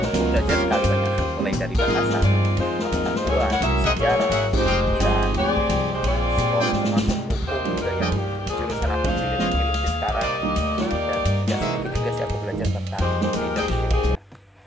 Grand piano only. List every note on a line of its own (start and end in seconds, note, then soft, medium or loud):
0.14 0.34 F#3 medium
0.14 0.34 A#3 medium
0.14 0.34 B3 medium
0.14 0.34 C#4 medium
0.14 0.34 F4 medium
0.48 0.68 G3 soft
0.48 0.69 A#3 soft
0.48 0.69 C4 soft
0.48 0.69 C#4 soft
0.48 0.69 F4 medium
1.39 1.51 G3 medium
1.39 1.51 A#3 medium
1.39 1.51 C4 medium
1.39 1.51 C#4 medium
1.39 1.51 G4 medium
1.87 2.84 A#3 medium
1.87 2.84 C4 medium
1.87 2.84 D#4 medium
1.87 2.84 F4 medium
1.87 2.84 G#4 medium
3.62 3.81 G#3 medium
3.62 3.81 A#3 medium
3.62 3.82 C#4 soft
3.62 3.82 E4 soft
3.62 3.82 F#4 medium
4.53 4.64 G#3 medium
4.53 4.64 C4 medium
4.53 4.64 D#4 medium
4.53 4.64 F4 medium
4.53 4.64 G4 medium
5.00 5.52 G#3 medium
5.00 5.52 C4 medium
5.00 5.53 D#4 medium
5.00 5.53 F4 medium
5.00 5.53 G5 medium
6.61 7.06 G#3 medium
6.61 7.06 C4 medium
6.61 7.06 D4 medium
6.61 7.06 F4 medium
6.61 7.06 G5 medium
7.65 7.77 F3 medium
7.65 7.77 G3 soft
7.65 7.77 A#3 soft
7.65 7.77 D4 medium
8.00 8.11 F3 medium
8.00 8.11 G3 soft
8.00 8.11 A#3 soft
8.00 8.12 D4 medium
9.04 9.16 F3 soft
9.04 9.16 G#3 soft
9.04 9.16 C4 soft
9.04 9.16 D4 medium
9.38 9.50 F3 medium
9.38 9.50 G#3 medium
9.38 9.50 B3 medium
9.38 9.50 C#4 medium
10.43 10.55 D#3 medium
10.43 10.55 G3 medium
10.43 10.55 A#3 medium
10.43 10.55 D4 medium
10.77 10.89 D#3 medium
10.77 10.89 G3 medium
10.77 10.90 A#3 medium
10.77 10.90 F4 medium
11.60 11.81 E3 medium
11.60 11.81 G#3 soft
11.60 11.81 A#3 soft
11.60 11.81 D#4 medium
12.52 12.63 E3 medium
12.52 12.63 G#3 soft
12.52 12.63 A#3 soft
12.52 12.64 D#4 medium
13.22 13.33 G3 medium
13.22 13.33 G#3 soft
13.22 13.33 A#3 medium
13.22 13.33 D#4 medium